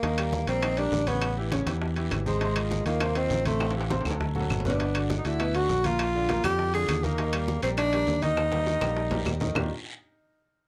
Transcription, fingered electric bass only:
\new Staff \with { instrumentName = "Fingered electric bass" } { \clef bass \time 4/4 \key ees \major \tempo 4 = 202 ees,4. bes,,4. a,,4~ | a,,4. e,4. aes,,4~ | aes,,4. ees,4. a,,4~ | a,,4. d,4. g,,4~ |
g,,4. d,4. bes,,4~ | bes,,4. f,4. ees,4~ | ees,4. bes,,4. ees,4~ | ees,4. bes,,4. ees,4 |
ees,8 r2. r8 | }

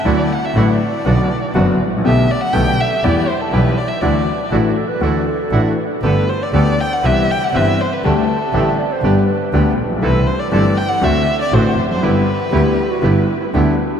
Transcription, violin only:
\new Staff \with { instrumentName = "Violin" } { \time 4/4 \key g \major \tempo 4 = 120 d''8 fis''16 e''16 d''2~ d''8 r8 | e''8 d''16 fis''16 g''8 e''8 d''8 c''16 a'16 b'8 d''16 e''16 | d''4 r2. | b'8 c''16 d''16 d''8 g''16 fis''16 e''8 g''16 fis''16 e''8 c''16 b'16 |
a'2 r2 | b'8 c''16 d''16 d''8 g''16 fis''16 e''8. d''16 c''8. c''16 | b'2. r4 | }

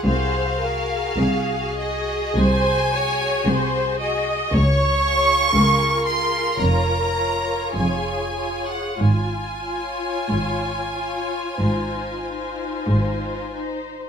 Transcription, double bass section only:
\new Staff \with { instrumentName = "Double bass section" } { \clef bass \time 4/4 \key des \major \tempo 4 = 52 c,4 c,4 c,4 c,4 | des,4 des,4 f,,4 f,,4 | aes,,4 aes,,4 aes,,4 aes,,4 | }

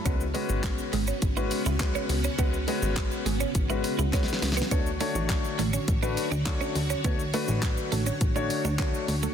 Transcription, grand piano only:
\new Staff \with { instrumentName = "Grand piano" } { \time 4/4 \key cis \phrygian \tempo 4 = 103 <gis cis' fis' b'>16 r16 <gis cis' fis' b'>4 r8. <gis cis' fis' b'>8 r16 <gis cis' fis' b'>8 r8 | <gis cis' fis' b'>16 r16 <gis cis' fis' b'>4 r8. <gis cis' fis' b'>8 r16 <gis cis' fis' b'>8 r8 | <a d' fis' cis''>16 r16 <a d' fis' cis''>4 r8. <a d' fis' b'>8 r16 <a d' fis' cis''>8 r8 | <a d' fis' cis''>16 r16 <a d' fis' b'>4 r8. <a d' fis' cis''>8 r16 <a d' fis' cis''>8 r8 | }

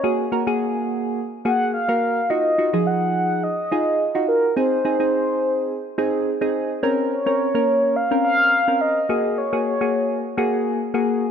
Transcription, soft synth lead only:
\new Staff \with { instrumentName = "Soft synth lead" } { \time 4/4 \key bes \minor \tempo 4 = 106 des''8 r2 ges''8 f''4 | ees''4 ges''4 ees''4. bes'8 | c''2. r4 | r8 des''4. f''8 f''4 ees''8~ |
ees''8 des''8 des''4 r2 | }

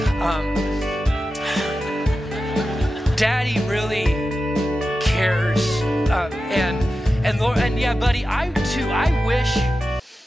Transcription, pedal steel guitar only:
\new Staff \with { instrumentName = "Pedal steel guitar" } { \time 4/4 \key g \major \tempo 4 = 120 <d' b'>8 <d' b'>4 <fis' d''>8 <g' e''>8 <fis' d''>8 <g' d''>8 <d' b'>8 | <d' a'>8 <c' a'>4 r2 r8 | <d' b'>8 <d' b'>4 <fis' d''>8 <a' e''>8 <fis' d''>4 <d' b'>8 | <d' a'>8 <c' a'>4 r2 r8 |
r4 <d'' a''>8 <b' g''>8 <b' g''>8 <b' g''>4 <fis' d''>8 | }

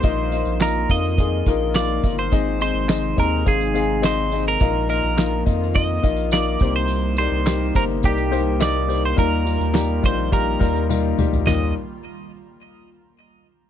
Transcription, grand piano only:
<<
  \new Staff \with { instrumentName = "Grand piano" } { \time 4/4 \key ees \major \tempo 4 = 105 <bes ees' f' ees''>8 <bes ees' f' ees''>8 <bes ees' f' ees''>8 <bes ees' f' f''>8 <bes ees' f' aes'>8 <bes ees' f' bes'>8 <bes ees' f' f''>8 <bes ees' f' ees''>8 | <c' ees' aes' ees''>8 <c' ees' aes' ees''>8 <c' ees' aes' ees''>8 <c' ees' aes' ees''>8 <c' ees' aes' f''>8 <c' ees' aes' f''>8 <c' ees' aes' ees''>8 <c' ees' aes' ees''>8 | <bes ees' f' ees''>8 <bes ees' f' ees''>8 <bes ees' f' ees''>8 <bes ees' f' ees''>8 <bes ees' f' ees''>8 <bes ees' f' ees''>8 <bes ees' f' ees''>8 <bes ees' g' c''>8~ | <bes ees' g' c''>8 <bes ees' g' d''>8 <bes ees' g' bes'>8 <bes ees' g' c''>8 <bes ees' g' d''>8 <bes ees' g' c''>8 <bes ees' g' ees''>8 <bes ees' g' c''>8 |
<g ees' f' bes'>8 <g ees' f' bes'>8 <g ees' f' g'>8 <g ees' f' bes'>8 <g ees' f' g'>8 <g ees' f' bes'>8 <g ees' f' bes'>8 <g ees' f' g'>8 | <g ees' f' bes'>8 r2. r8 | }
  \new Staff \with { instrumentName = "Grand piano" } { \clef bass \time 4/4 \key ees \major bes,4. r2 r8 | aes,4. r2 r8 | bes,4. r2 c8~ | c4 r2. |
ees4. r2 r8 | ees,8 r2. r8 | }
>>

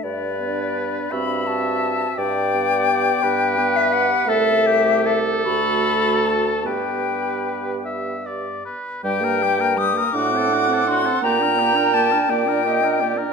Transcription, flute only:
\new Staff \with { instrumentName = "Flute" } { \time 6/8 \key g \major \tempo 4. = 55 d''4. b''8 a''4 | g''2~ g''16 e''16 fis''8 | e''4. b''4 a''8 | g''4. r4. |
\key g \minor g''4 ees'''8 d'''4 c'''8 | bes''4 a''8 g''4. | }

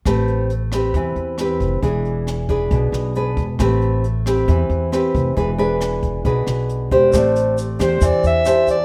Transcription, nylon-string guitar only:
\new Staff \with { instrumentName = "Nylon-string guitar" } { \time 4/4 \key a \minor \tempo 4 = 136 << { <c' g' b'>4 r8 <c' g' b'>4. <c' g' b'>4 | <d' gis' b'>4. <d' gis' b'>4. <d' gis' b'>8 r8 | <c' g' b'>4 r8 <c' g' b'>4. <c' g' b'>4 | <d' gis' b'>8 <d' gis' b'>4. <d' gis' b'>4. <d' g' c''>8~ |
<d' g' c''>4 r8 <d' g' c''>4. <d' g' c''>8 r8 | } \\ { a2 e2 | e2 b,2 | a2 e2 | e2 b,2 |
a2 e2 | } >> }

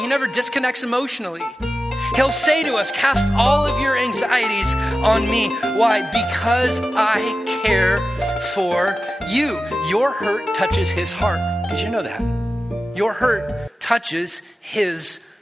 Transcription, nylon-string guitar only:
\new Staff \with { instrumentName = "Nylon-string guitar" } { \time 3/4 \key bes \major \tempo 4 = 118 << { r2. | r2. | r2. | r2. |
r2. | r2. | r2. | r2. |
r2 d''8 fis''8 | } \\ { r2. | bes4 <f' bes' c''>4 <f' bes' c''>4 | g4 <f' g' bes'>4 <f' g' bes'>4 | c4 <c' ees' g'>4 <c' ees' g'>4 |
f4 <c' f' a'>4 <c' f' a'>4 | bes4 <f' bes' d''>4 <f' bes' d''>4 | ees4 <ees' g' bes'>4 <ees' g' bes'>4 | f4 f4 <ees' f' a'>4 |
bes4 <f' bes' d''>4 d4 | } >> }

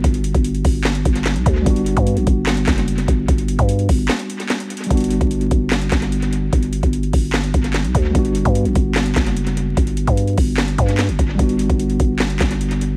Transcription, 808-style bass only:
\new Staff \with { instrumentName = "808-style bass" } { \clef bass \time 4/4 \key g \major \tempo 4 = 148 g,,8. g,,8. g,,4 g,,8. b,,16 d,8 | g,,8. g,8 a,,16 g,,4 fis,,4 g,,8 | g,,8. g,8. g,,8 r2 | g,,8. g,,8. g,,4 g,,4. |
g,,8. g,,8. g,,4 g,,8. b,,16 d,8 | g,,8. g,8 a,,16 g,,4 fis,,4. | g,,8. g,8. g,,4 g,8. fis,,16 g,,8 | g,,8. g,,8. g,,4 g,,4. | }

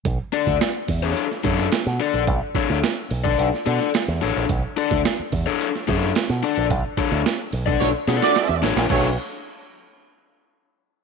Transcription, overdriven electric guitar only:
\new Staff \with { instrumentName = "Overdriven electric guitar" } { \time 4/4 \key b \minor \tempo 4 = 108 r8 <d' a' d''>8 r8. <d' a' cis''>8 r16 <d' a' cis''>8 r8 <d' a' d''>8 | r8 <d' a' cis''>8 r8. <d' a' d''>8 r16 <d' a' d''>8 r8 <d' a' cis''>8 | r8 <d' a' d''>8 r8. <d' a' cis''>8 r16 <d' a' cis''>8 r8 <d' a' d''>8 | r8 <d' a' cis''>8 r8. <d' a' d''>8 r16 <d' a' d''>8 r8 <d' a' cis''>8 |
<d' a' cis''>16 r2. r8. | }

